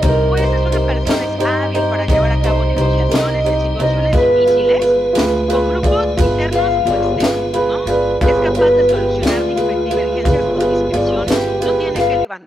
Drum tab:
RD |xxxxxxxxxxxx|xxxxxxxxxxxx|xxxxxxxxxxxx|
SD |---o-----o--|---o-----o--|---o-----o-o|
BD |o-----o-----|o----oo-----|o-----o-----|